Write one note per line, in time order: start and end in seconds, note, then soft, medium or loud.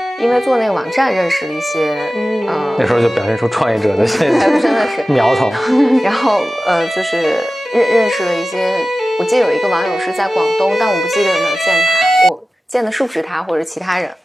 0.00 0.15 F#4 medium
0.19 0.64 G4 medium
0.63 0.86 A4 medium
0.85 1.07 B4 medium
1.08 1.52 C#5 medium
1.53 1.97 D5 medium
1.97 2.41 B4 medium
2.42 2.83 G3 soft
2.42 2.86 A4 medium
2.85 3.30 C#5 medium
3.28 3.74 B4 medium
3.76 4.21 A4 medium
4.20 4.64 B4 medium
4.65 5.08 G4 medium
5.09 5.52 G4 medium
5.53 5.95 A4 medium
5.97 6.18 B4 medium
6.16 6.38 C#5 medium
6.38 6.81 D5 medium
6.81 7.24 E5 medium
7.24 7.68 C#5 medium
7.68 8.11 B4 loud
8.12 8.56 C#5 medium
8.55 8.98 B4 medium
8.99 9.42 A4 medium
9.42 9.85 B4 medium
9.85 10.29 F#4 medium
10.28 10.71 A4 loud
10.71 11.14 B4 medium
11.13 11.36 C#5 loud
11.35 11.58 D5 loud
11.57 12.01 E5 loud
12.02 12.29 F#5 loud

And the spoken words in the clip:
因为做那个网站认识了一些，嗯，那时候就表现出创业者的 真的是 苗头。然后呃，就是认认识了一些，我记得有一个网友是在广东，但我不记得有没有见他，我见的是不是他或者其他人。